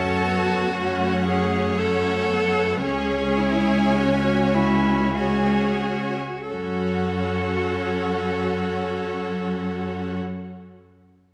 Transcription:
Already playing: F#2 F#3 C#4 F#4 A4 C#5 A5
0.25 B3
0.73 A3 C#4 C#5 F#5
1.28 G#4
1.76 C#4 A4 F#5
2.31 B3
2.80 C#5 G#5
2.84 C#2 C#4 G#4
3.38 E4
3.95 C#4 F#4
4.54 C#4 E4
5.16 C#4 F#4 G#4 C#5 G#5
6.50 F#2 C#4 F#4 A4 C#5 F#5

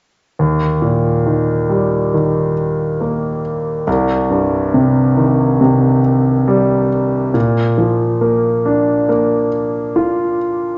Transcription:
0.39 D#2
0.82 A#2
1.27 D#3
1.69 G3
2.14 D#3
3.01 A#3
3.87 C2
4.30 G2
4.74 C3
5.17 D#3
5.61 C3
6.48 G3
7.34 A#2
7.78 F3
8.21 A#3
8.65 D4
9.09 A#3
9.96 F4

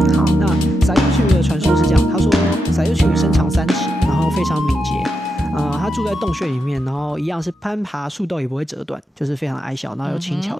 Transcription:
Already playing: D#2 F#3 B3 C#4 D#4
0.00 A#4
0.14 closed hi-hat
0.27 closed hi-hat, muted conga, low conga
0.47 snare, closed hi-hat, muted conga
0.61 closed hi-hat, high conga
0.81 kick, closed hi-hat
0.97 C#2, snare, clap
1.15 closed hi-hat, muted conga, high conga
1.29 C#2, kick, closed hi-hat, low conga
1.49 closed hi-hat
1.62 D#2 G#3 A#3 D#4, closed hi-hat, muted conga
1.67 F4 A#4
1.84 C#2, closed hi-hat
1.96 kick, closed hi-hat, high conga
2.18 D#2, closed hi-hat
2.33 F2, snare, clap
2.52 closed hi-hat, muted conga
2.65 E2, closed hi-hat, low conga
2.85 closed hi-hat
2.99 D#2 F3 A#3 C#4 D#4 A#4, kick, closed hi-hat
3.05 F#3
3.19 closed hi-hat
3.33 kick, closed hi-hat
3.54 kick, closed hi-hat
3.70 G#5, snare, clap
3.88 closed hi-hat
4.00 D#2 F#3 G#3 C4, kick, closed hi-hat
4.05 D#4 G#4 A#5
4.22 closed hi-hat
4.34 B5, closed hi-hat
4.40 C6
4.56 muted fretless electric bass stroke, closed hi-hat
4.69 C2, kick, closed hi-hat
4.75 G#5
4.91 closed hi-hat
5.06 snare, clap
5.25 closed hi-hat
5.37 D#2 F#3 B3 C#4, kick, closed hi-hat
5.43 A#3 D#4
5.58 closed hi-hat
5.70 C#6, closed hi-hat
5.77 B5
5.93 closed hi-hat
6.07 closed hi-hat
6.11 C#6
6.27 kick, closed hi-hat
6.43 snare, clap
6.61 closed hi-hat
6.75 D#6, muted fretless electric bass stroke, kick, snare, closed hi-hat
6.95 C#2, closed hi-hat
7.08 D#2 G#3 A#3 D#4, closed hi-hat
7.13 F4 A#4
7.29 closed hi-hat
7.42 B1, kick, closed hi-hat
7.64 closed hi-hat
7.79 G#5, snare, clap
7.97 closed hi-hat
8.11 E2 D#5, kick, closed hi-hat
8.31 closed hi-hat

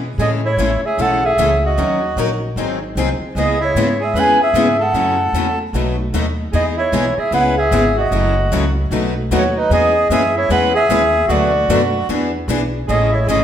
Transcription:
Already playing: B2
0.18 A2 C#3 E3 G#3 A3 C#4 E4 G#4 A4 D#5
0.45 E4 C#5
0.57 A1 C#3 E3 G#3 A3 C#4 E4 G#4 A4
0.83 G#4 E5, muted upright bass stroke
0.98 B1 C#3 E3 G#3 A3 C#4 E4 G#4 A4
1.02 F#5
1.24 G#4 E5
1.37 C#2 C#3 E3 G#3 A3 C#4 E4 G#4 A4
1.65 F#4 D#5
1.77 D#2 D#3 F#3 C#4 D#4 A#4
2.16 A#1 D#3 F#3 C#4 D#4 A#4
2.56 G#1 D#3 F#3 C4 D#4 G#4
2.95 C2 D#3 F#3 C4 D#4 G#4
3.20 muted upright bass stroke
3.35 C#2 C#3 E3 G#3 B3 C#4 E4 G#4 D#5
3.60 E4 C#5
3.75 G#2 C#3 E3 G#3 B3 C#4 E4 G#4
4.01 G#4 E5
4.14 E2 C#3 E3 G#3 B3 C#4 E4 G#4 B4
4.20 G#5
4.41 G#4 E5
4.53 G#2 C#3 E3 G#3 B3 C#4 E4 G#4
4.80 A4 F#5
4.93 F#2 C#3 E3 F#3 A3 C#4 E4 F#4 A4
5.33 E2 C#3 E3 F#3 A3 C#4 E4 F#4 A4
5.73 B1 B2 F#3 A3 D#4 F#4 B4
6.13 D#2 B2 F#3 A3 D#4 F#4 B4
6.52 E2 E3 G#3 B3 D#4 G#4 D#5
6.77 E4 C#5
6.92 B1 E3 G#3 B3 D#4 G#4
7.17 G#4 E5, muted upright bass stroke
7.31 C#2 C#3 E3 G#3 B3 C#4 E4 G#4 B4 F#5
7.57 G#4 E5
7.71 G#1 C#3 E3 G#3 B3 C#4 E4 G#4
7.96 F#4 D#5
8.11 F#1 C#3 E3 F#3 A3 C#4 E4 F#4 A4
8.51 C#2 C#3 E3 F#3 A3 C#4 E4 F#4 A4
8.91 B1 B2 F#3 A3 D#4 F#4 B4
9.31 D#2 B2 F#3 A3 D#4 F#4 B4
9.36 C#5
9.56 D#4 B4
9.70 E2 E3 G#3 B3 C#4 G#4 B4 D#5
10.10 F#2 E3 G#3 B3 C#4 G#4 B4 E5
10.36 E4 C#5
10.49 E2 E3 G#3 B3 C#4 G#4 B4 F#5
10.75 G#4 E5
10.89 D#2 E3 G#3 B3 C#4 G#4 B4
11.28 D2 B2 F#3 A3 D4 F#4 B4 D5
11.69 F#2 B2 F#3 A3 D4 F#4 B4
12.08 E2 E3 B3 D4 G#4 B4
12.48 B1 E3 B3 D4 G#4 B4
12.87 A1 C#3 E3 G#3 A3 C#4 E4 G#4 A4 D#5
13.11 E4
13.15 C#5
13.26 G#1 C#3 E3 G#3 A3 C#4 E4 G#4 A4 D#5

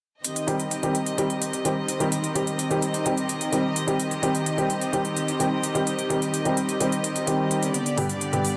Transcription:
0.24 D#3 C4 G4 D#5, closed hi-hat
0.36 closed hi-hat
0.47 D#3 G3 C4 G4, closed hi-hat
0.60 closed hi-hat
0.71 closed hi-hat
0.83 D#3 G3 C4 G4, closed hi-hat
0.95 closed hi-hat
1.06 closed hi-hat
1.18 D#3 G3 C4 G4, closed hi-hat
1.30 closed hi-hat
1.42 closed hi-hat
1.53 closed hi-hat
1.65 D#3 G3 C4 G4, closed hi-hat
1.88 closed hi-hat
2.00 D#3 G3 C4 G4, closed hi-hat
2.12 closed hi-hat
2.24 closed hi-hat
2.35 D#3 G3 C4 G4, closed hi-hat
2.47 closed hi-hat
2.59 closed hi-hat
2.70 D#3 G3 C4 G4, closed hi-hat
2.82 closed hi-hat
2.94 closed hi-hat
3.05 D#3 G3 C4 G4, closed hi-hat
3.17 closed hi-hat
3.29 closed hi-hat
3.41 closed hi-hat
3.52 D#3 G3 C4 G4, closed hi-hat
3.76 closed hi-hat
3.87 D#3 G3 C4 G4, closed hi-hat
4.00 closed hi-hat
4.11 closed hi-hat
4.22 D#3 G3 C4 G4, closed hi-hat
4.35 closed hi-hat
4.46 closed hi-hat
4.57 D#3 G3 C4 G4, closed hi-hat
4.70 closed hi-hat
4.81 closed hi-hat
4.93 D#3 G3 C4 G4, closed hi-hat
5.05 closed hi-hat
5.17 closed hi-hat
5.28 closed hi-hat
5.39 D#3 G3 C4 G4, closed hi-hat
5.63 closed hi-hat
5.75 D#3 G3 C4 G4, closed hi-hat
5.87 closed hi-hat
5.99 closed hi-hat
6.10 D#3 G3 C4 G4, closed hi-hat
6.22 closed hi-hat
6.34 closed hi-hat
6.45 D#3 G3 C4 G4, closed hi-hat
6.57 closed hi-hat
6.69 closed hi-hat
6.80 D#3 G3 C4 G4, closed hi-hat
6.92 closed hi-hat
7.04 closed hi-hat
7.16 closed hi-hat
7.27 D#3 G3 C4 G4, closed hi-hat
7.51 closed hi-hat
7.63 closed hi-hat
7.74 D3 B3 D5, closed hi-hat
7.86 closed hi-hat
7.97 G2 D3 G3 B3 G4, open hi-hat
8.09 closed hi-hat
8.21 closed hi-hat
8.32 G2 D3 G3 B3 G4, closed hi-hat
8.45 open hi-hat

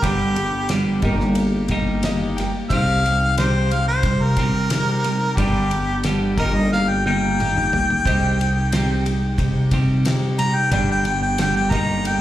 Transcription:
0.02 G1 G2 D3 G3 B3 D4 G4 B4, kick, ride
0.36 G2 D3 G3 B3 D4 G4, ride
0.69 G2 D3 G3 B3 D4 G4, snare, ride
1.02 G1 G3 A#3 D#4 G4 A#4, kick, ride
1.20 snare
1.35 G3 A#3, ride
1.40 D#4 G4
1.68 G3 A#3 D#4 G4, kick, ride
2.03 G2 D#3 G3 A#3 D#4 G4 D#5, snare, ride
2.37 G3 A#3 D#4 G4 G5, snare, ride
2.69 C2 C3 G3 C4 D#4 G4 C5 F5, kick, ride
3.05 C3 G3 C4 D#4 G4, ride
3.37 C3 G3 C4 D#4 G4 C5, snare, ride
3.71 C3 G3 C4 D#4 G4 F5, ride
3.88 C5, snare
4.03 C3 G3 C4 D#4 G4, kick, ride
4.22 A#4
4.37 C3 G3 C4 D#4 G4, kick, ride
4.69 C3 G3 C4 D#4 G4, snare, ride
4.74 C3 G3
5.04 C3 G3 C4 D#4 G4, ride
5.37 G1 G2 D3 G3 B3 D4 G4 B4 D5, kick, ride
5.71 G2 D3 G3 B3 D4 G4, ride
6.04 G2 D3 G3 B3 D4 G4, snare, ride
6.38 G1 G3 A#3 D#4 G4 A#4 D#5, kick, ride
6.55 D#5
6.73 G3 A#3 D#4 G4 F5, snare
6.89 G5
7.06 G3 A#3 D#4 G4 G5, high tom
7.40 G2 D#3 G3 A#3 D#4 G4, mid tom
7.56 mid tom
7.73 G3 A#3 D#4 G4, floor tom
7.90 floor tom
8.05 C2 C3 G3 C4 D#4 G4 C5 D#5, kick, ride
8.39 C3 G3 C4 D#4 G4, ride
8.72 C3 G3 C4 D#4 G4, snare, ride
9.05 C3 G3 C4 D#4 G4, ride
9.38 C3 G3 C4 D#4 G4, kick, ride
9.71 C3 G3 C4 D#4 G4, kick, ride
10.05 C3 G3 C4 D#4 G4, snare, ride
10.39 C3 G3 D#4 A#5, snare, ride
10.56 G5
10.71 G1 G2 D3 G3 B3 D4 G4 B4 D5 G5, kick, ride
10.92 G5
11.04 G2 D3 G3 B3 D4 G4 G5, ride
11.23 G5
11.38 G2 D3 G3 B3 D4 G4 G5, snare, ride
11.57 G5
11.69 G1 G3 A#3 D#4 G4 A#4 D#5 A#5, kick, ride
12.04 G3 A#3 D#4 G4 G5, ride

